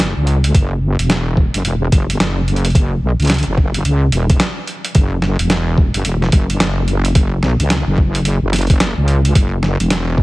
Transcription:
0.00 0.14 F#1 medium
0.00 snare loud
0.00 closed hi-hat medium
0.17 0.53 C#2 medium
0.27 closed hi-hat soft
0.44 closed hi-hat medium
0.54 0.96 F#1 loud
0.54 kick loud
0.54 closed hi-hat medium
0.98 1.51 E1 medium
0.98 closed hi-hat soft
1.10 snare loud
1.10 closed hi-hat medium
1.37 kick loud
1.54 1.63 F#1 loud
1.54 closed hi-hat medium
1.64 1.90 E1 medium
1.64 closed hi-hat medium
1.92 2.18 F#1 medium
1.92 kick loud
1.92 closed hi-hat medium
2.10 closed hi-hat medium
2.19 3.00 F#1 medium
2.19 snare loud
2.19 closed hi-hat medium
2.48 closed hi-hat soft
2.56 closed hi-hat soft
2.65 closed hi-hat medium
2.70 closed hi-hat soft
2.75 kick loud
2.75 closed hi-hat medium
3.02 3.17 B1 medium
3.19 3.44 C#2 medium
3.19 closed hi-hat soft
3.22 closed hi-hat soft
3.25 closed hi-hat soft
3.27 snare loud
3.27 closed hi-hat soft
3.30 closed hi-hat medium
3.34 closed hi-hat soft
3.38 closed hi-hat soft
3.43 closed hi-hat soft
3.47 3.83 F#1 medium
3.58 kick loud
3.74 closed hi-hat soft
3.85 4.11 C#2 medium
3.85 closed hi-hat medium
4.12 4.38 E1 loud
4.12 closed hi-hat medium
4.30 kick loud
4.30 closed hi-hat soft
4.40 snare loud
4.40 closed hi-hat medium
4.67 closed hi-hat soft
4.85 closed hi-hat medium
4.95 5.37 F#1 medium
4.95 kick loud
4.95 closed hi-hat medium
5.22 snare soft
5.39 5.92 E1 medium
5.39 closed hi-hat soft
5.50 snare loud
5.50 closed hi-hat medium
5.78 kick loud
5.94 6.03 F#1 loud
5.94 closed hi-hat soft
6.05 6.31 E1 medium
6.05 closed hi-hat medium
6.22 snare soft
6.32 6.58 F#1 loud
6.32 kick loud
6.32 closed hi-hat medium
6.50 closed hi-hat soft
6.60 7.41 F#1 medium
6.60 snare loud
6.60 closed hi-hat medium
6.88 closed hi-hat soft
7.05 closed hi-hat soft
7.15 kick loud
7.15 closed hi-hat medium
7.42 7.57 B1 medium
7.42 snare soft
7.60 7.84 C#2 medium
7.60 closed hi-hat soft
7.70 snare loud
7.70 closed hi-hat medium
7.87 8.39 F#1 medium
7.98 kick medium
8.15 closed hi-hat soft
8.25 closed hi-hat medium
8.42 8.95 F#1 medium
8.53 snare medium
8.53 closed hi-hat medium
8.56 closed hi-hat soft
8.59 closed hi-hat soft
8.61 closed hi-hat soft
8.67 kick loud
8.67 closed hi-hat soft
8.70 closed hi-hat soft
8.80 snare loud
8.80 closed hi-hat medium
8.97 9.34 C#2 loud
9.08 closed hi-hat soft
9.25 closed hi-hat medium
9.35 9.77 F#1 loud
9.35 kick loud
9.35 closed hi-hat medium
9.63 snare soft
9.80 10.23 E1 medium
9.80 closed hi-hat soft
9.90 snare loud
9.90 closed hi-hat medium
10.18 kick medium

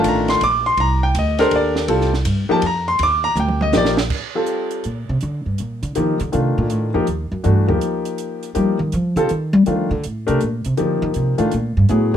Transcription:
0.00 0.39 D#3 medium
0.00 0.39 A3 medium
0.00 0.39 D4 medium
0.00 0.39 F4 medium
0.04 0.40 A1 medium
0.04 hi-hat pedal medium
0.04 ride medium
0.08 0.30 A#5 medium
0.28 0.41 C6 loud
0.28 snare medium
0.28 ride soft
0.41 0.77 A#1 medium
0.41 0.66 D6 loud
0.41 ride medium
0.66 0.78 C6 loud
0.77 1.14 C2 medium
0.77 1.03 A#5 medium
0.77 ride medium
1.03 1.15 G5 loud
1.15 1.51 D2 loud
1.15 hi-hat pedal medium
1.15 ride medium
1.19 1.40 D#5 medium
1.38 1.86 D4 medium
1.38 1.86 G4 medium
1.38 1.86 A4 medium
1.38 1.86 A#4 medium
1.38 1.52 C5 medium
1.38 snare soft
1.38 ride medium
1.51 1.88 D#2 medium
1.51 ride medium
1.56 2.11 D5 medium
1.76 snare medium
1.88 2.24 C2 medium
1.88 2.10 G3 medium
1.88 2.10 C4 medium
1.88 2.10 F4 medium
1.88 2.10 A4 medium
1.88 ride medium
2.01 snare soft
2.14 snare soft
2.25 2.48 G2 medium
2.25 hi-hat pedal medium
2.25 ride medium
2.49 2.61 F3 medium
2.49 2.61 A#3 medium
2.49 2.61 D#4 medium
2.49 2.61 G4 medium
2.49 2.63 A5 loud
2.49 muted upright bass stroke soft
2.62 2.98 F2 medium
2.62 ride medium
2.66 2.88 A#5 medium
2.88 3.00 C6 loud
2.99 3.35 D#2 medium
2.99 ride medium
3.03 3.25 D6 loud
3.24 3.36 A#5 loud
3.35 3.72 D2 loud
3.35 hi-hat pedal medium
3.35 mid tom medium
3.40 3.62 G5 medium
3.49 mid tom medium
3.61 3.74 D#5 medium
3.61 mid tom medium
3.73 4.09 A#1 loud
3.73 3.95 F3 medium
3.73 3.95 A#3 medium
3.73 3.95 D#4 medium
3.73 3.95 G4 medium
3.73 snare medium
3.73 hi-hat pedal medium
3.78 3.91 D5 loud
3.85 snare medium
3.97 snare loud
4.10 kick medium
4.10 crash medium
4.35 4.82 G3 medium
4.35 4.82 C4 medium
4.35 4.82 F4 soft
4.35 4.83 A4 medium
4.46 closed hi-hat soft
4.71 closed hi-hat soft
4.84 5.08 A#2 medium
4.84 closed hi-hat soft
5.09 5.21 C3 medium
5.21 5.45 D3 medium
5.21 closed hi-hat soft
5.46 5.58 G2 medium
5.58 5.82 A#2 medium
5.58 closed hi-hat soft
5.83 5.95 D3 medium
5.83 closed hi-hat soft
5.95 6.20 D#3 medium
5.95 6.17 F3 medium
5.95 6.17 A#3 medium
5.95 6.18 D#4 soft
5.95 6.17 G4 medium
5.95 closed hi-hat soft
6.20 6.33 D3 medium
6.20 closed hi-hat soft
6.32 6.57 C3 medium
6.32 6.89 D#3 medium
6.32 6.89 A3 soft
6.32 6.89 D4 soft
6.32 6.89 F4 medium
6.32 closed hi-hat soft
6.58 6.72 A#2 medium
6.70 6.94 A2 medium
6.70 closed hi-hat soft
6.94 7.07 F2 medium
6.94 7.05 F3 medium
6.94 7.06 A#3 medium
6.94 7.06 D#4 medium
6.94 7.06 G4 medium
7.07 7.31 D#2 medium
7.07 closed hi-hat soft
7.32 7.44 F#2 medium
7.44 7.68 G2 medium
7.44 7.66 E3 medium
7.44 7.66 A3 medium
7.44 7.66 D4 medium
7.44 7.66 F#4 medium
7.44 closed hi-hat soft
7.68 7.76 D#2 medium
7.68 8.47 F3 medium
7.68 8.47 A#3 medium
7.68 8.47 D#4 medium
7.68 8.47 G4 medium
7.81 closed hi-hat soft
8.05 closed hi-hat soft
8.18 closed hi-hat soft
8.43 closed hi-hat soft
8.55 8.77 F3 medium
8.55 8.79 G3 medium
8.55 8.77 A#3 soft
8.55 8.77 D#4 soft
8.55 8.77 G4 medium
8.55 closed hi-hat soft
8.79 8.92 D#3 medium
8.92 9.15 F3 medium
8.92 closed hi-hat soft
9.16 9.29 D3 medium
9.16 9.28 G3 medium
9.16 9.28 C4 medium
9.16 9.28 F4 medium
9.16 9.28 A4 medium
9.16 closed hi-hat soft
9.29 9.53 D#3 medium
9.29 closed hi-hat soft
9.53 9.66 G3 loud
9.66 9.88 D#3 medium
9.66 9.90 F3 medium
9.66 9.89 A3 soft
9.66 9.88 D4 soft
9.66 9.89 F4 medium
9.66 closed hi-hat soft
9.91 10.03 D3 medium
10.04 10.28 A2 medium
10.04 closed hi-hat soft
10.27 10.41 C3 medium
10.27 10.39 A3 medium
10.27 10.39 D4 medium
10.27 10.39 G4 medium
10.27 10.39 A#4 medium
10.27 closed hi-hat soft
10.41 10.65 A#2 medium
10.41 closed hi-hat soft
10.65 10.78 C3 medium
10.65 closed hi-hat soft
10.77 11.01 D3 medium
10.77 11.34 F3 medium
10.77 11.34 A#3 soft
10.77 11.34 D#4 soft
10.77 11.34 G4 medium
10.77 closed hi-hat soft
11.02 11.14 D#3 loud
11.14 11.39 C3 medium
11.14 closed hi-hat soft
11.38 11.52 A2 medium
11.38 11.50 D#3 medium
11.38 11.50 A3 medium
11.38 11.50 D4 medium
11.38 11.50 F4 medium
11.38 closed hi-hat soft
11.51 11.76 A#2 medium
11.51 closed hi-hat soft
11.77 11.89 G2 medium
11.89 12.13 A2 loud
11.89 12.11 F#3 medium
11.89 12.11 B3 soft
11.89 12.11 E4 soft
11.89 12.11 G#4 medium
11.89 closed hi-hat soft

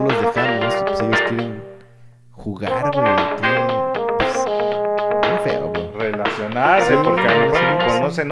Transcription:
0.00 0.11 G#3 medium
0.10 0.22 A#3 medium
0.10 snare loud
0.10 clap medium
0.10 closed hi-hat medium
0.23 0.29 A#3 medium
0.23 0.32 A#3 medium
0.35 0.47 C2 loud
0.35 1.86 G3 medium
0.35 0.56 F4 medium
0.35 0.57 A#4 medium
0.35 0.57 F5 medium
0.35 muted clean electric guitar stroke soft
0.35 open hi-hat medium
0.48 0.60 B1 medium
0.48 0.57 A#3 medium
0.61 0.84 C2 loud
0.61 0.77 F4 medium
0.61 0.78 A#4 medium
0.61 0.78 F5 medium
0.61 kick loud
0.61 closed hi-hat loud
0.74 muted clean electric guitar stroke soft
0.87 0.96 G#3 medium
0.87 closed hi-hat medium
0.99 1.11 F2 medium
0.99 1.09 A#3 medium
1.12 1.28 F4 medium
1.12 1.29 A#4 medium
1.12 1.29 D5 medium
1.12 muted clean electric guitar stroke soft
1.12 snare loud
1.12 clap medium
1.12 closed hi-hat loud
1.25 1.37 C2 medium
1.25 1.34 G#3 medium
1.39 1.47 A#3 medium
1.39 closed hi-hat medium
1.51 1.62 C2 medium
2.67 2.90 A#1 medium
2.67 2.76 A#3 medium
2.67 2.80 C4 loud
2.67 kick loud
2.67 closed hi-hat medium
2.81 2.92 D4 loud
2.93 3.35 D4 loud
2.93 muted clean electric guitar stroke soft
2.93 closed hi-hat medium
3.04 3.16 C2 medium
3.04 3.13 G#3 medium
3.04 3.15 C4 medium
3.04 3.13 G4 medium
3.04 3.13 C5 medium
3.18 snare loud
3.18 clap medium
3.18 closed hi-hat medium
3.30 3.42 A#1 medium
3.30 3.40 G#3 medium
3.38 3.47 D4 medium
3.43 3.60 G#3 loud
3.43 3.97 C4 medium
3.43 3.60 G4 loud
3.43 3.60 C5 loud
3.43 muted clean electric guitar stroke soft
3.43 closed hi-hat medium
3.56 3.68 D2 medium
3.56 3.66 A#3 medium
3.69 muted clean electric guitar stroke soft
3.69 kick loud
3.69 closed hi-hat medium
3.95 4.18 A#1 medium
3.95 4.05 G#3 medium
3.95 4.23 A#3 medium
3.95 kick medium
3.95 closed hi-hat medium
4.09 4.17 G#3 medium
4.20 4.34 C4 loud
4.20 snare loud
4.20 clap medium
4.20 closed hi-hat medium
4.35 4.43 A#3 medium
4.35 4.49 C4 medium
4.46 4.59 A#1 loud
4.46 6.01 G#3 medium
4.46 muted clean electric guitar stroke soft
4.46 open hi-hat medium
4.59 4.71 A1 medium
4.59 4.68 A#3 medium
4.72 4.95 A#1 loud
4.72 kick loud
4.72 closed hi-hat medium
4.85 muted clean electric guitar stroke soft
4.98 5.07 G#3 medium
4.98 closed hi-hat medium
5.10 5.22 C2 medium
5.10 5.20 A#3 medium
5.23 muted clean electric guitar stroke soft
5.23 snare loud
5.23 clap loud
5.23 closed hi-hat loud
5.35 5.47 A#1 medium
5.35 5.46 G#3 medium
5.49 5.58 A#3 medium
5.49 closed hi-hat medium
5.62 5.73 A#1 medium
5.75 5.84 G#3 medium
5.75 kick loud
5.75 closed hi-hat medium
6.00 6.23 C2 medium
6.00 muted clean electric guitar stroke soft
6.00 kick medium
6.00 closed hi-hat medium
6.14 6.22 G#3 medium
6.26 6.38 D2 medium
6.26 6.35 A#3 medium
6.26 snare loud
6.26 clap medium
6.26 closed hi-hat medium
6.52 6.63 B1 medium
6.52 muted clean electric guitar stroke soft
6.52 kick medium
6.52 open hi-hat medium
6.65 6.74 F3 medium
6.77 7.01 C2 loud
6.77 6.92 A#3 loud
6.77 6.87 C4 medium
6.77 6.93 F4 medium
6.77 6.94 A#4 medium
6.77 6.94 D5 medium
6.77 kick loud
6.77 closed hi-hat medium
6.91 7.03 C4 loud
7.04 7.16 C4 medium
7.04 muted clean electric guitar stroke soft
7.04 closed hi-hat medium
7.16 7.27 F2 medium
7.16 7.25 G3 medium
7.16 7.26 A#3 medium
7.16 7.25 F4 medium
7.16 7.25 A#4 loud
7.28 7.57 A#3 medium
7.28 7.45 F4 medium
7.28 7.45 A#4 medium
7.28 7.46 D5 medium
7.28 snare loud
7.28 clap medium
7.28 closed hi-hat medium
7.42 7.53 C2 medium
7.42 7.51 G#3 medium
7.54 8.06 F3 medium
7.54 7.71 G3 loud
7.54 7.71 F4 medium
7.54 7.71 A#4 loud
7.54 muted clean electric guitar stroke soft
7.54 closed hi-hat medium
7.67 7.79 G2 medium
7.67 7.77 A#3 medium
7.79 7.96 F4 loud
7.79 7.96 A#4 loud
7.79 7.97 F5 loud
7.79 muted clean electric guitar stroke soft
7.79 kick loud
7.79 closed hi-hat loud

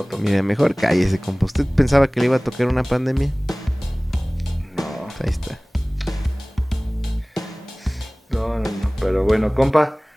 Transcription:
0.12 closed hi-hat medium
0.26 closed hi-hat medium
0.59 closed hi-hat medium
0.77 snare soft
0.90 snare loud
0.90 closed hi-hat loud
1.08 closed hi-hat medium
1.23 closed hi-hat medium
1.55 2.01 E1 loud
1.55 kick loud
1.55 closed hi-hat loud
1.88 closed hi-hat medium
2.20 snare loud
2.20 closed hi-hat loud
2.52 closed hi-hat medium
2.70 2.83 A1 medium
2.70 kick loud
2.84 closed hi-hat medium
3.17 3.46 G1 medium
3.17 kick medium
3.17 closed hi-hat medium
3.49 snare loud
3.49 closed hi-hat loud
3.67 kick loud
3.81 4.10 D#1 medium
3.81 closed hi-hat medium
4.13 4.59 E1 loud
4.13 kick loud
4.13 closed hi-hat loud
4.46 closed hi-hat medium
4.78 snare loud
4.78 closed hi-hat loud
5.10 closed hi-hat medium
5.28 5.41 E1 medium
5.28 kick loud
5.28 closed hi-hat medium
5.42 closed hi-hat medium
5.75 6.20 G1 medium
5.75 kick medium
5.75 closed hi-hat medium
6.07 snare loud
6.07 closed hi-hat loud
6.24 kick loud
6.24 closed hi-hat medium
6.40 closed hi-hat medium
6.58 kick loud
6.71 7.17 A1 loud
6.71 kick loud
6.71 closed hi-hat loud
7.04 closed hi-hat medium
7.36 snare loud
7.36 closed hi-hat loud
7.68 closed hi-hat medium
7.86 7.99 B1 medium
7.86 kick loud
7.86 closed hi-hat medium
8.01 closed hi-hat medium
8.33 8.62 A1 medium
8.33 kick medium
8.33 closed hi-hat medium
8.65 snare loud
8.65 closed hi-hat loud
8.82 kick loud
8.82 closed hi-hat medium
8.97 9.26 A#1 medium
8.97 closed hi-hat medium
9.29 9.70 B1 loud
9.29 kick loud
9.29 closed hi-hat loud
9.62 closed hi-hat medium

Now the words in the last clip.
a tocar. mire, mejor cállese, compa. ¿Usted pensaba que le iba a tocar una pandemia? No, Ahí está. no, no, no, pero bueno, compa,